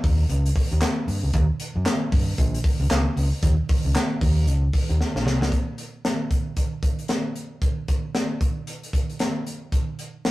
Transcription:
0.04 fingered electric bass D#2, kick, open hi-hat
0.29 fingered electric bass C#2, closed hi-hat
0.46 closed hi-hat
0.56 kick, open hi-hat
0.71 fingered electric bass D#2, closed hi-hat
0.81 snare, clap, closed hi-hat
1.08 fingered electric bass G2, open hi-hat
1.23 fingered electric bass C#2
1.33 fingered electric bass D#2, kick, closed hi-hat
1.60 closed hi-hat
1.75 fingered electric bass F#2
1.86 snare, clap, closed hi-hat
2.12 fingered electric bass G2, kick, open hi-hat
2.38 fingered electric bass A#1, kick, closed hi-hat
2.54 closed hi-hat
2.64 kick, open hi-hat
2.80 fingered electric bass C#2
2.90 fingered electric bass C#2, snare, clap, closed hi-hat
3.16 fingered electric bass C#2, open hi-hat
3.43 fingered electric bass D#2, kick, closed hi-hat
3.69 kick, open hi-hat
3.85 fingered electric bass C#2
3.96 snare, clap, closed hi-hat
4.21 fingered electric bass D#2, kick, open hi-hat
4.47 fingered electric bass C#2, closed hi-hat
4.73 kick, open hi-hat
4.89 fingered electric bass D#2, closed hi-hat
5.01 snare
5.15 fingered electric bass A#1, snare
5.25 fingered electric bass C2, snare
5.41 fingered electric bass C#2, snare
5.52 kick, closed hi-hat
5.78 closed hi-hat
6.05 snare, closed hi-hat
6.31 kick, closed hi-hat
6.57 kick, closed hi-hat
6.83 kick, closed hi-hat
6.99 closed hi-hat
7.08 snare, closed hi-hat
7.36 closed hi-hat
7.62 kick, closed hi-hat
7.88 kick, closed hi-hat
8.15 snare, closed hi-hat
8.41 kick, closed hi-hat
8.67 closed hi-hat
8.83 closed hi-hat
8.93 kick, closed hi-hat
9.10 closed hi-hat
9.19 snare, closed hi-hat
9.47 closed hi-hat
9.72 kick, closed hi-hat
9.99 closed hi-hat
10.25 snare, closed hi-hat

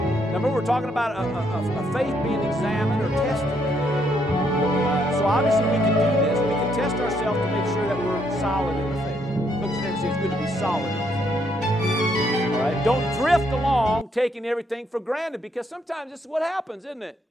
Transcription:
Already playing: harp E4, viola section E4
0.04 double bass section A1, harp A2, timpani A2, viola section A3, cello section A3, french horn section A4, violin section C#5
0.24 harp E3
0.43 harp C#4
0.62 harp E4, french horn section F#4
0.81 harp A4
0.92 french horn section G#4
1.00 harp E4, french horn section A4
1.17 double bass section B1, harp A2, cello section B2, viola section B3, violin section B4, french horn section B4
1.35 double bass section A1, cello section A2, viola section A3, harp E4, violin section A4, french horn section A4
1.51 double bass section G#1, cello section G#2, viola section G#3, harp C#4, violin section G#4, french horn section G#4
1.70 double bass section F#1, cello section F#2, harp E3, viola section F#3, violin section C#4 F#4, french horn section F#4
1.88 harp E4
1.96 cello section E2, viola section E3, violin section E4, french horn section E4
2.05 double bass section D2, cello section D2, viola section D3, harp C#4, violin section D4, french horn section D4
2.21 double bass section C#2, cello section C#2, viola section C#3, timpani C#3, harp C#3, violin section C#4 E4, french horn section C#4
2.38 double bass section E1, cello section E2, viola section E3, violin section E4, harp E4, french horn section E4
2.56 double bass section F#1, cello section F#2, viola section F#3, harp C#4, violin section F#4, french horn section F#4
2.73 double bass section A1, cello section A2, harp A3, viola section A3, violin section C#4 A4, french horn section A4
2.91 harp E4
2.99 cello section B2, viola section B3, violin section B4, french horn section B4
3.07 double bass section C#2, cello section C#3, viola section C#4, violin section C#5, french horn section C#5
3.25 double bass section D2, cello section D3, harp D3, violin section A3 F#5, viola section D4 A4, french horn section E5
3.43 harp F#4, french horn section D5
3.61 harp D4, french horn section C#5
3.77 harp A3, violin section F#4, french horn section B4
3.94 harp F#4
4.03 french horn section A4
4.11 harp D4, french horn section G#4
4.27 double bass section F#1, harp F#2, cello section F#2, timpani F#2, viola section D4 A4, violin section D4 F#5, french horn section F#4
4.44 harp D4, french horn section A4
4.61 harp A3, french horn section B4
4.78 harp F#3, french horn section B4
4.95 harp D4, french horn section A4
5.12 harp A3, french horn section D5
5.28 double bass section A1, harp A2, cello section A2, violin section A3 F#5, viola section C#4 A4, french horn section C#5
5.44 harp C#4, french horn section E5
5.61 harp A3, french horn section D5
5.78 harp F#3, violin section C#4, french horn section E5
5.94 harp C#4, french horn section D5
6.12 harp A3, french horn section C#5
6.28 double bass section B1, harp B2, cello section B2, violin section B3 F#5, viola section D4 A4, french horn section B4
6.46 harp D4, french horn section A4
6.62 harp A3, french horn section B4
6.79 harp F#3, viola section D4 A4, violin section D4 F#5, french horn section F#4
6.96 harp D4
7.04 french horn section G#4
7.12 harp A3, french horn section A4
7.29 double bass section A1, harp A2, cello section A2, viola section C#4 A4, violin section E4 F#5, french horn section B4
7.47 harp A3, french horn section A4
7.65 harp C#4 F#4, french horn section G#4
7.82 double bass section B1, cello section B2, harp B2, violin section D4 G#5, viola section D4 G#4, french horn section F#4
8.01 harp G#3, french horn section E4
8.19 harp D4 G#4, french horn section D4
8.37 double bass section C#2, cello section C#3, harp C#3, viola section C#4 A4, violin section C#4 F#5, french horn section C#4
8.55 harp C#4
8.73 harp C#4 F#4
8.91 harp C#3, timpani C#3, viola section C#4 G#4, violin section F5
8.99 timpani C#3
9.06 timpani C#3, harp C#4
9.14 timpani C#3
9.21 timpani C#3
9.28 timpani C#3, harp C#4 F4
9.36 timpani C#3
9.46 double bass section F#1, harp F#2, cello section F#2, violin section F#5
9.64 harp C#3, viola section C#4 A4, violin section B5
9.83 harp A3, violin section A5
10.00 double bass section F#1, cello section F#2, harp C#4, violin section C#5 G#5
10.18 viola section C#4 A4, harp F#4
10.30 violin section F#5
10.37 harp C#4, violin section E5
10.54 double bass section G#1, harp G#2, cello section G#2, viola section C#4 B4, violin section G#4 F5
10.72 harp F3, viola section C#4 B4
10.90 harp G#3
11.08 double bass section G#1, cello section G#2, harp C#4, violin section B4
11.26 viola section C#4 B4, harp B4
11.43 harp C#4
11.61 double bass section A1, harp A2, cello section A2, violin section A4 A5
11.79 harp F#3, viola section C#4 F#4, violin section D6
11.98 harp C#4 A4, violin section C#6
12.15 double bass section B1, harp B2, cello section B2, viola section D4 G4, violin section B5
12.34 harp B3, viola section D4 G4, violin section G5
12.53 harp D4 G4, violin section F#5
12.72 double bass section C#2, harp C#3, cello section C#3, violin section G#4 F5
12.91 harp G#3, viola section C#4 G#4
13.09 harp C#4
13.28 double bass section C#2, cello section C#3, viola section G#3, harp G#4
13.48 harp C#4, viola section C#4
13.66 viola section B3, harp G#4
13.85 double bass section F#1, harp F#2, timpani F#2, cello section F#2, viola section A3 A4, violin section F#5

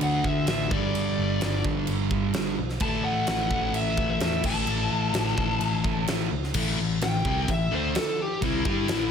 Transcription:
Already playing: overdriven electric guitar D3 A3 D4, distorted electric guitar D3 A3 D4
0.01 picked electric bass D2, lead electric guitar F#5, crash
0.24 picked electric bass D2, lead electric guitar E5, kick
0.47 picked electric bass A1, overdriven electric guitar D3 A3 D4, lead electric guitar E5, snare, crash
0.71 picked electric bass G1, overdriven electric guitar G2 D3 G3, lead electric guitar D5, kick
0.95 picked electric bass G1, crash
1.19 picked electric bass G1
1.41 picked electric bass G1, overdriven electric guitar G2 D3 G3, snare, crash
1.64 picked electric bass G1, kick
1.87 picked electric bass G1, crash
2.11 picked electric bass G1, overdriven electric guitar G2 D3 G3, kick
2.34 picked electric bass G1, snare, crash
2.59 picked electric bass B1
2.70 snare
2.80 picked electric bass A1, overdriven electric guitar A2 E3 A3, lead electric guitar A5, kick, crash
3.04 picked electric bass A2, lead electric guitar F#5
3.27 picked electric bass A1, snare, crash
3.50 picked electric bass A1, overdriven electric guitar A2 E3 A3, kick
3.72 picked electric bass A1, lead electric guitar E5, crash
3.97 picked electric bass A1, kick
4.11 lead electric guitar E5
4.19 picked electric bass E2, overdriven electric guitar A2 E3, snare, crash
4.24 overdriven electric guitar A3
4.44 picked electric bass A1, overdriven electric guitar A2 E3 A3, lead electric guitar A5, kick, crash
4.67 picked electric bass A1, crash
4.91 picked electric bass A1
5.13 picked electric bass A1, overdriven electric guitar A2 E3 A3, snare, crash
5.37 picked electric bass A1, kick
5.61 picked electric bass A1, crash
5.84 picked electric bass A1, overdriven electric guitar A2 E3 A3, kick
6.07 picked electric bass A1, snare, crash
6.32 picked electric bass C#2
6.44 snare
6.54 picked electric bass A1, overdriven electric guitar A2 E3 A3, kick, crash
6.78 picked electric bass A1, overdriven electric guitar A2 E3
7.01 picked electric bass A1, overdriven electric guitar A2 E3, lead electric guitar G5, snare, crash
7.25 picked electric bass C2, overdriven electric guitar C3 G3 C4, kick
7.48 picked electric bass A1, overdriven electric guitar A2 E3, lead electric guitar E5, kick, crash
7.71 picked electric bass D2, overdriven electric guitar D3 A3 D4, lead electric guitar C5
7.95 lead electric guitar A4, snare, crash
8.22 lead electric guitar G4
8.41 picked electric bass C2, overdriven electric guitar C3 G3 C4, lead electric guitar E4, kick, crash
8.64 picked electric bass G2, overdriven electric guitar G3 D4 G4, lead electric guitar E4, kick
8.88 picked electric bass A1, overdriven electric guitar A2 E3 A3, snare, crash

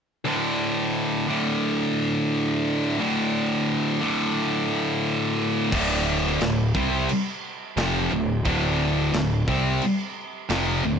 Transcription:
0.25 distorted electric guitar D2 A2 D3
1.28 distorted electric guitar D2 A2 D3
2.99 distorted electric guitar D2 A2 D3
4.01 distorted electric guitar D2 A2 D3
5.72 picked electric bass D1, distorted electric guitar D2 A2 D3, kick, crash
6.41 picked electric bass D1, distorted electric guitar D2 A2, snare, crash
6.75 picked electric bass C2, distorted electric guitar C3 G3 C4, kick
7.09 crash
7.77 picked electric bass F1, distorted electric guitar F2 C3 F3, snare, crash
8.11 picked electric bass D1, distorted electric guitar D2 A2
8.45 picked electric bass D1, distorted electric guitar D2 A2 D3, kick, crash
9.13 picked electric bass D1, distorted electric guitar D2 A2, snare, crash
9.48 picked electric bass C2, distorted electric guitar C3 G3 C4, kick
9.82 crash
10.50 picked electric bass F1, distorted electric guitar F2 C3 F3, snare, crash
10.85 picked electric bass D1, distorted electric guitar D2 A2

